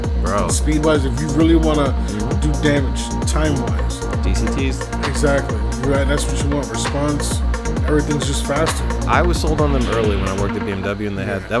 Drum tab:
HH |x-oxx-oxx-oxx-ox|x-oxx-oxx-oxx-ox|x-oxx-oxx-oxx-ox|x-oxx-oxx-oxx-ox|
CP |----------------|----------------|------------x---|------------x---|
SD |----------------|----------------|-r--r--r--r--r--|r--r--r--r--r--r|
BD |o---o---o---o---|o---o---o---o---|o---o---o---o---|o---o---o---o---|

HH |x-oxx-oxx-oxx-ox|x-oxx-oxx-ox----|
CP |------------x---|----------------|
SD |--r--r--r--r--r-|-r--r--r--r-----|
BD |o---o---o---o---|o-o-o---o-------|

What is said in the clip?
bro speed wise, if you really want to Mhm. do damage time wise, dcts exactly. That's what you want. Response, everything's just faster. I was sold on them early when I worked at BMW, and they had that